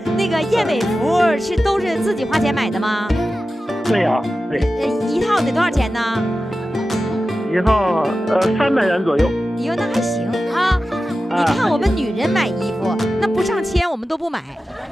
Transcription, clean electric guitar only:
0.43 0.63 A4 medium
1.20 1.56 G4 medium
1.95 2.51 A4 medium
3.10 3.30 A#4 medium
3.69 3.85 D5 medium
3.86 4.22 F5 medium
4.24 4.44 F5 medium
4.83 5.00 D5 medium
5.21 5.38 A#4 medium
6.53 6.73 A4 medium
7.29 7.65 G4 medium
8.05 8.60 A4 medium
9.19 9.39 A#4 medium
9.78 9.94 D5 medium
9.96 10.32 F5 medium
10.33 10.53 F5 medium
10.92 11.09 D5 medium
11.31 11.47 A#4 medium
12.62 12.82 A4 medium
13.38 13.74 G4 medium

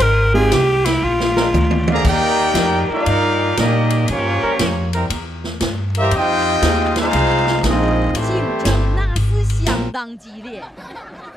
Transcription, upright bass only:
0.00 0.50 G#1 loud
0.52 1.01 C2 loud
1.02 1.52 A#1 loud
1.53 2.03 D2 loud
2.05 2.53 D#2 loud
2.54 2.87 F2 loud
2.89 muted upright bass stroke soft
3.06 3.56 G2 medium
3.57 4.07 A#2 loud
4.09 4.41 G2 loud
4.43 muted upright bass stroke soft
4.59 5.09 F2 loud
5.10 5.60 E2 medium
5.60 6.10 G2 loud
6.11 6.61 F2 medium
6.62 7.12 D#2 medium
7.13 7.62 C2 loud
7.63 8.13 A#1 loud
8.14 8.46 A1 medium
8.49 muted upright bass stroke soft
8.65 9.15 G1 loud
9.16 9.65 G#1 medium
9.67 9.94 A#1 medium

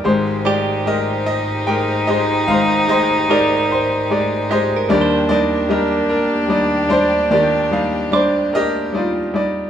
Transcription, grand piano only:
0.04 2.45 G#1 medium
0.04 2.45 G#2 medium
0.04 0.37 G#3 medium
0.04 0.38 G4 medium
0.04 0.47 C5 medium
0.44 0.71 G#3 medium
0.44 0.71 G4 soft
0.44 0.83 D5 medium
0.85 1.37 G#3 soft
0.85 1.38 G4 soft
0.85 1.38 A#4 medium
0.85 1.25 D#5 medium
1.26 1.69 D#5 medium
1.66 1.93 G#3 medium
1.66 1.94 G4 soft
1.66 1.94 A#4 medium
1.66 2.09 G5 medium
2.07 2.59 G#3 medium
2.07 2.60 G4 soft
2.07 2.49 C5 medium
2.07 2.50 D#5 medium
2.48 4.86 G#1 medium
2.48 4.86 G#2 medium
2.48 2.88 C5 medium
2.48 2.86 F5 medium
2.88 3.14 G#3 medium
2.88 3.15 G4 soft
2.88 3.15 C5 medium
2.88 3.31 D#5 medium
3.28 3.80 G#3 medium
3.28 3.81 D#4 medium
3.28 3.81 G4 medium
3.28 3.72 D5 medium
3.71 4.47 C5 medium
4.10 4.35 G#3 medium
4.10 4.36 G4 medium
4.10 4.36 D5 medium
4.49 4.90 G#3 medium
4.49 4.90 G4 medium
4.49 4.91 C5 medium
4.49 4.92 D#5 medium
4.89 7.27 D#2 medium
4.89 7.27 D#3 medium
4.89 5.21 G3 medium
4.89 5.22 D4 medium
4.89 5.68 G4 medium
4.89 5.27 D5 medium
5.29 5.55 G3 medium
5.29 5.56 D#4 medium
5.29 5.71 D5 medium
5.69 6.21 G3 medium
5.69 6.21 G4 medium
5.69 6.08 A#4 medium
5.69 6.12 D#5 medium
6.09 6.93 A#4 medium
6.48 6.75 G3 medium
6.48 6.76 D#4 medium
6.48 6.76 D5 medium
6.89 7.41 G3 medium
6.89 7.42 D4 medium
6.89 7.32 C5 medium
6.89 7.30 D5 medium
7.31 9.70 D#2 medium
7.31 9.70 D#3 medium
7.31 8.50 G4 medium
7.31 8.11 D5 medium
7.71 7.97 G3 medium
7.71 7.98 D#4 soft
7.71 7.98 F5 medium
8.11 8.63 G3 medium
8.11 8.64 D4 medium
8.11 8.55 C5 medium
8.11 8.64 D5 medium
8.53 8.93 G4 medium
8.53 9.41 A#4 medium
8.53 8.96 D#5 medium
8.93 9.19 G3 medium
8.93 9.20 D#4 soft
8.93 9.20 D5 medium
8.97 9.70 F4 medium
9.34 9.70 G3 medium
9.34 9.70 D#4 medium
9.34 9.70 D5 medium

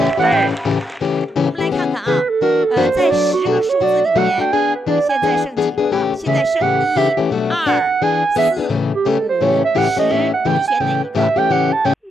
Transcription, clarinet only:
0.00 0.19 E5 medium
0.20 0.31 F#5 medium
0.33 0.46 G5 medium
2.08 2.31 B4 medium
2.30 2.44 A4 medium
2.43 2.66 A#4 medium
2.65 2.79 A4 medium
2.77 3.01 C5 medium
3.00 3.13 C#5 medium
3.11 3.33 D5 loud
3.34 3.50 F#4 medium
3.49 3.71 A4 medium
3.70 3.86 C#5 medium
3.84 4.08 D5 medium
4.06 4.20 E5 medium
4.18 4.39 F#5 medium
4.42 4.55 G5 medium
4.53 4.74 G#5 loud
4.76 4.90 B4 soft
4.89 5.09 D5 medium
5.10 5.41 G#5 loud
6.28 6.64 E5 medium
6.62 6.99 F#5 loud
6.97 7.18 E5 medium
7.68 8.05 F#5 medium
8.03 8.37 G#5 loud
8.38 8.50 E5 medium
8.95 9.11 G4 medium
9.09 9.29 A4 medium
9.29 9.44 C5 medium
9.43 9.63 C#5 medium
9.65 9.79 E5 medium
9.78 9.98 F#5 medium
9.99 10.14 D#5 loud
10.12 10.33 E5 medium
10.34 10.48 F#5 medium
10.47 10.68 G5 medium
10.68 10.83 G#5 loud
10.81 11.03 G5 medium
11.04 11.18 B4 medium
11.17 11.40 E5 loud
11.38 11.54 G5 loud
11.52 11.74 F#5 medium
11.73 11.87 A5 loud
11.86 11.94 G5 medium

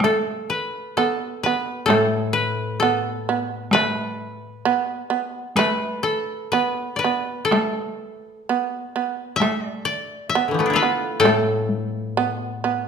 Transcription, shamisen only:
0.04 0.97 A3 medium
0.98 1.45 B3 medium
1.46 1.90 B3 medium
1.90 2.82 A3 medium
2.82 3.28 B3 medium
3.29 3.74 B3 medium
3.75 4.65 A3 medium
4.65 5.09 B3 medium
5.10 5.58 B3 medium
5.59 6.53 A3 medium
6.53 7.03 B3 medium
7.04 7.52 B3 medium
7.52 8.49 A3 medium
8.49 8.94 B3 medium
8.96 9.41 B3 medium
9.42 10.34 A3 medium
10.35 10.80 B3 medium
10.83 11.25 B3 medium
11.25 12.16 A3 medium
12.17 12.63 B3 medium
12.64 12.88 B3 medium

